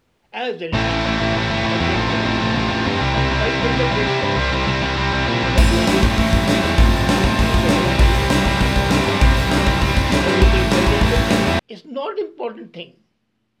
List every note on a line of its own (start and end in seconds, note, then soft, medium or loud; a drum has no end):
0.73 0.86 A1 medium
0.73 0.90 A2 medium
0.73 0.89 E3 medium
0.73 0.89 A3 medium
0.73 0.89 C4 medium
0.73 0.87 E4 medium
0.89 1.01 A1 medium
0.89 1.03 A2 medium
0.89 1.04 E3 medium
0.89 1.04 A3 medium
0.89 1.05 C4 medium
0.89 1.05 E4 medium
1.04 1.17 A1 medium
1.04 1.20 A2 medium
1.04 1.20 E3 medium
1.04 1.19 A3 medium
1.04 1.20 C4 medium
1.04 1.19 E4 medium
1.20 1.32 A1 medium
1.20 1.34 A2 medium
1.20 1.34 E3 medium
1.20 1.35 A3 medium
1.20 1.36 C4 medium
1.20 1.36 E4 medium
1.35 1.47 A1 medium
1.35 1.51 A2 medium
1.35 1.51 E3 medium
1.35 1.50 A3 medium
1.35 1.50 C4 medium
1.35 1.49 E4 medium
1.50 1.62 G1 medium
1.50 1.64 A2 medium
1.50 1.65 E3 medium
1.50 1.65 A3 medium
1.50 1.66 C4 medium
1.50 1.66 E4 medium
1.64 1.77 A2 medium
1.64 1.80 A2 medium
1.64 1.80 E3 medium
1.64 1.79 A3 medium
1.64 1.80 C4 medium
1.64 1.78 E4 medium
1.79 1.93 E2 medium
1.79 1.93 A2 medium
1.79 1.94 E3 medium
1.79 1.94 A3 medium
1.79 1.95 C4 medium
1.79 1.94 E4 medium
1.94 2.07 A1 medium
1.94 2.10 F2 medium
1.94 2.09 A2 medium
1.94 2.09 C3 medium
1.94 2.09 F3 medium
1.94 2.09 A3 medium
1.94 2.08 C4 medium
1.94 2.07 F4 medium
2.08 2.22 A1 medium
2.08 2.24 F2 medium
2.08 2.22 A2 medium
2.08 2.24 C3 medium
2.08 2.23 F3 medium
2.08 2.23 A3 medium
2.08 2.25 C4 medium
2.08 2.24 F4 medium
2.23 2.38 A1 medium
2.23 2.41 F2 medium
2.23 2.40 A2 medium
2.23 2.39 C3 medium
2.23 2.40 F3 medium
2.23 2.39 A3 medium
2.23 2.40 C4 medium
2.23 2.38 F4 medium
2.39 2.54 A1 medium
2.39 2.53 F2 medium
2.39 2.53 A2 medium
2.39 2.54 C3 medium
2.39 2.54 F3 medium
2.39 2.54 A3 medium
2.39 2.56 C4 medium
2.39 2.55 F4 medium
2.54 2.68 A1 medium
2.54 2.70 F2 medium
2.54 2.69 A2 medium
2.54 2.69 C3 loud
2.54 2.69 F3 medium
2.54 2.68 A3 medium
2.54 2.69 C4 medium
2.54 2.67 F4 medium
2.68 2.84 A1 medium
2.68 2.84 F2 medium
2.68 2.83 A2 medium
2.68 2.85 C3 medium
2.68 2.84 F3 medium
2.68 2.84 A3 medium
2.68 2.86 C4 medium
2.68 2.85 F4 medium
2.85 3.00 F2 medium
2.85 2.99 G2 medium
2.85 2.99 A2 medium
2.85 2.99 C3 medium
2.85 2.99 F3 medium
2.85 3.00 A3 medium
2.85 3.01 C4 medium
2.85 3.00 F4 medium
3.00 3.14 C2 medium
3.00 3.15 C3 loud
3.00 3.14 E3 medium
3.00 3.14 G3 loud
3.00 3.14 C4 loud
3.00 3.13 E4 loud
3.14 3.29 C2 medium
3.14 3.29 C3 medium
3.14 3.30 E3 medium
3.14 3.30 G3 medium
3.14 3.31 C4 medium
3.14 3.31 E4 loud
3.29 3.43 C2 medium
3.29 3.47 C3 medium
3.29 3.46 E3 medium
3.29 3.46 G3 medium
3.29 3.46 C4 medium
3.29 3.45 E4 medium
3.46 3.58 C2 medium
3.46 3.60 C3 medium
3.46 3.61 E3 medium
3.46 3.60 G3 medium
3.46 3.62 C4 medium
3.46 3.62 E4 medium
3.61 3.74 C2 medium
3.61 3.77 C3 medium
3.61 3.77 E3 medium
3.61 3.75 G3 medium
3.61 3.76 C4 medium
3.61 3.75 E4 medium
3.76 3.89 C2 medium
3.76 3.91 C3 medium
3.76 3.92 E3 medium
3.76 3.91 G3 medium
3.76 3.93 C4 loud
3.76 3.93 E4 loud
3.91 4.04 A#1 medium
3.91 4.07 C3 medium
3.91 4.07 E3 medium
3.91 4.06 G3 medium
3.91 4.06 C4 medium
3.91 4.06 E4 medium
4.06 4.20 C3 medium
4.06 4.21 E3 medium
4.06 4.21 G3 medium
4.06 4.22 C4 medium
4.06 4.22 E4 medium
4.21 4.35 G2 medium
4.21 4.36 C3 medium
4.21 4.36 E3 medium
4.21 4.35 G3 medium
4.21 4.35 C4 medium
4.21 4.34 E4 medium
4.35 4.49 C2 loud
4.35 4.49 C3 medium
4.35 4.50 E3 medium
4.35 4.51 G3 medium
4.35 4.51 C4 medium
4.35 4.52 E4 medium
4.51 4.64 C2 medium
4.51 4.66 C3 medium
4.51 4.66 E3 medium
4.51 4.66 G3 medium
4.51 4.65 C4 medium
4.51 4.65 E4 medium
4.66 4.80 C2 medium
4.66 4.79 C3 medium
4.66 4.80 E3 medium
4.66 4.81 G3 medium
4.66 4.81 C4 medium
4.66 4.81 E4 medium
4.81 4.95 C2 medium
4.81 4.97 C3 medium
4.81 4.97 E3 medium
4.81 4.96 G3 medium
4.81 4.96 C4 medium
4.81 4.96 E4 medium
4.97 5.10 C2 medium
4.97 5.11 C3 medium
4.97 5.11 E3 medium
4.97 5.12 G3 medium
4.97 5.13 C4 medium
4.97 5.13 E4 medium
5.12 5.25 C2 medium
5.12 5.27 C3 medium
5.12 5.27 E3 medium
5.12 5.27 G3 medium
5.12 5.26 C4 medium
5.12 5.26 E4 medium
5.27 5.41 A#2 medium
5.27 5.41 C3 medium
5.27 5.42 E3 medium
5.27 5.41 G3 medium
5.27 5.42 C4 medium
5.27 5.43 E4 medium
5.42 5.56 A#1 medium
5.42 5.56 C3 medium
5.42 5.56 E3 medium
5.42 5.57 G3 medium
5.42 5.57 C4 medium
5.42 5.57 E4 medium
5.57 5.67 A1 medium
5.57 5.86 A2 medium
5.57 5.86 E3 medium
5.57 5.87 A3 medium
5.57 5.88 C4 medium
5.57 5.88 E4 medium
5.57 kick loud
5.57 crash loud
5.73 5.83 A1 medium
5.73 open hi-hat medium
5.87 5.98 A1 medium
5.87 6.02 A2 medium
5.87 6.01 E3 medium
5.87 6.01 A3 medium
5.87 6.02 C4 medium
5.87 6.00 E4 medium
5.87 snare loud
5.87 open hi-hat medium
6.02 6.13 A1 medium
6.02 6.15 A2 medium
6.02 6.16 E3 medium
6.02 6.16 A3 medium
6.02 6.17 C4 medium
6.02 6.17 E4 medium
6.02 kick loud
6.02 open hi-hat medium
6.16 6.28 A1 loud
6.16 6.46 A2 medium
6.16 6.46 E3 medium
6.16 6.47 A3 loud
6.16 6.48 C4 loud
6.16 6.47 E4 medium
6.16 kick medium
6.16 open hi-hat medium
6.33 6.43 A1 medium
6.33 kick medium
6.33 open hi-hat medium
6.47 6.58 A1 medium
6.47 6.62 A2 medium
6.47 6.62 E3 medium
6.47 6.62 A3 medium
6.47 6.62 C4 medium
6.47 6.61 E4 medium
6.47 snare loud
6.47 open hi-hat medium
6.62 6.74 E2 medium
6.62 6.76 A2 medium
6.62 6.77 E3 medium
6.62 6.77 A3 medium
6.62 6.79 C4 medium
6.62 6.77 E4 medium
6.62 open hi-hat medium
6.77 6.88 A1 loud
6.77 7.08 F2 medium
6.77 7.07 A2 medium
6.77 7.09 C3 loud
6.77 7.08 F3 medium
6.77 7.08 A3 medium
6.77 7.09 C4 loud
6.77 7.09 F4 loud
6.77 kick loud
6.77 open hi-hat medium
6.93 7.03 A1 medium
6.93 open hi-hat medium
7.08 7.18 A1 medium
7.08 7.25 F2 medium
7.08 7.24 A2 medium
7.08 7.24 C3 medium
7.08 7.24 F3 medium
7.08 7.24 A3 medium
7.08 7.24 C4 medium
7.08 7.22 F4 loud
7.08 snare loud
7.08 open hi-hat medium
7.23 7.33 A1 medium
7.23 7.38 F2 medium
7.23 7.38 A2 medium
7.23 7.39 C3 medium
7.23 7.38 F3 medium
7.23 7.39 A3 medium
7.23 7.40 C4 medium
7.23 7.40 F4 medium
7.23 kick medium
7.23 open hi-hat medium
7.39 7.49 A1 medium
7.39 7.69 F2 medium
7.39 7.68 A2 medium
7.39 7.70 C3 medium
7.39 7.69 F3 medium
7.39 7.69 A3 medium
7.39 7.71 C4 loud
7.39 7.70 F4 loud
7.39 kick medium
7.39 open hi-hat medium
7.54 7.64 A1 medium
7.54 kick medium
7.54 open hi-hat medium
7.69 7.79 A1 medium
7.69 7.84 F2 medium
7.69 7.84 A2 medium
7.69 7.83 C3 medium
7.69 7.84 F3 medium
7.69 7.84 A3 medium
7.69 7.86 C4 medium
7.69 7.85 F4 loud
7.69 snare loud
7.69 open hi-hat medium
7.84 7.94 C2 medium
7.84 8.00 C3 medium
7.84 8.00 E3 loud
7.84 8.00 G3 medium
7.84 8.00 C4 loud
7.84 7.99 E4 loud
7.84 open hi-hat medium
7.99 8.09 C2 loud
7.99 8.31 C3 medium
7.99 8.31 E3 medium
7.99 8.30 G3 medium
7.99 8.30 C4 medium
7.99 8.29 E4 loud
7.99 kick loud
7.99 open hi-hat medium
8.15 8.25 C2 medium
8.15 open hi-hat medium
8.29 8.40 C2 medium
8.29 8.43 C3 medium
8.29 8.44 E3 medium
8.29 8.44 G3 medium
8.29 8.46 C4 medium
8.29 8.46 E4 loud
8.29 snare loud
8.29 open hi-hat medium
8.44 8.55 C2 medium
8.44 8.61 C3 medium
8.44 8.61 E3 medium
8.44 8.60 G3 medium
8.44 8.60 C4 medium
8.44 8.60 E4 medium
8.44 kick medium
8.44 open hi-hat medium
8.60 8.70 C2 medium
8.60 8.91 C3 medium
8.60 8.91 E3 loud
8.60 8.90 G3 medium
8.60 8.91 C4 medium
8.60 8.90 E4 medium
8.60 kick medium
8.60 open hi-hat medium
8.76 8.86 C2 medium
8.76 kick medium
8.76 open hi-hat medium
8.90 9.00 C2 medium
8.90 9.04 C3 medium
8.90 9.06 E3 medium
8.90 9.05 G3 medium
8.90 9.06 C4 medium
8.90 9.07 E4 medium
8.90 snare loud
8.90 open hi-hat medium
9.05 9.16 G2 medium
9.05 9.21 C3 medium
9.05 9.22 E3 medium
9.05 9.20 G3 medium
9.05 9.20 C4 medium
9.05 9.20 E4 medium
9.05 open hi-hat medium
9.21 9.31 C2 loud
9.21 9.51 C3 medium
9.21 9.52 E3 medium
9.21 9.50 G3 medium
9.21 9.50 C4 medium
9.21 9.50 E4 medium
9.21 kick loud
9.21 open hi-hat medium
9.37 9.46 C2 medium
9.37 open hi-hat medium
9.50 9.61 C2 medium
9.50 9.65 C3 medium
9.50 9.65 E3 medium
9.50 9.66 G3 medium
9.50 9.67 C4 medium
9.50 9.67 E4 medium
9.50 snare loud
9.50 open hi-hat medium
9.66 9.76 C2 medium
9.66 9.81 C3 medium
9.66 9.81 E3 medium
9.66 9.81 G3 medium
9.66 9.81 C4 medium
9.66 9.80 E4 medium
9.66 kick medium
9.66 open hi-hat medium
9.81 9.91 C2 loud
9.81 10.11 C3 medium
9.81 10.11 E3 medium
9.81 10.11 G3 medium
9.81 10.11 C4 medium
9.81 10.09 E4 medium
9.81 kick medium
9.81 open hi-hat medium
9.96 10.06 C2 medium
9.96 kick loud
9.96 open hi-hat medium
10.10 10.22 C2 medium
10.10 10.25 C3 medium
10.10 10.25 E3 medium
10.10 10.26 G3 medium
10.10 10.27 C4 medium
10.10 10.27 E4 medium
10.10 snare loud
10.10 open hi-hat medium
10.26 10.44 G2 medium
10.26 10.41 C3 medium
10.26 10.40 E3 medium
10.26 10.41 G3 medium
10.26 10.43 C4 medium
10.26 10.41 E4 medium
10.26 snare medium
10.42 10.52 A1 medium
10.42 10.70 A2 medium
10.42 10.70 E3 medium
10.42 10.71 A3 loud
10.42 10.71 C4 medium
10.42 10.71 E4 loud
10.42 kick loud
10.42 open hi-hat medium
10.57 10.67 A1 medium
10.57 open hi-hat medium
10.71 10.82 A1 medium
10.71 10.86 A2 medium
10.71 10.86 E3 medium
10.71 10.86 A3 medium
10.71 10.85 C4 medium
10.71 10.84 E4 medium
10.71 snare loud
10.71 open hi-hat medium
10.86 10.97 A1 medium
10.86 11.00 A2 medium
10.86 11.01 E3 medium
10.86 11.01 A3 medium
10.86 11.02 C4 medium
10.86 11.02 E4 medium
10.86 kick medium
10.86 open hi-hat medium
11.01 11.11 A1 medium
11.01 11.30 A2 medium
11.01 11.31 E3 medium
11.01 11.31 A3 medium
11.01 11.31 C4 medium
11.01 11.32 E4 loud
11.01 kick medium
11.01 open hi-hat medium
11.16 11.26 A1 medium
11.16 kick medium
11.16 open hi-hat medium
11.31 11.41 A1 medium
11.31 11.47 A2 medium
11.31 11.46 E3 medium
11.31 11.46 A3 medium
11.31 11.46 C4 medium
11.31 11.45 E4 loud
11.31 snare loud
11.31 open hi-hat medium
11.46 11.57 E2 medium
11.46 11.59 A2 medium
11.46 11.59 E3 medium
11.46 11.59 A3 medium
11.46 11.59 C4 medium
11.46 11.59 E4 medium
11.46 open hi-hat medium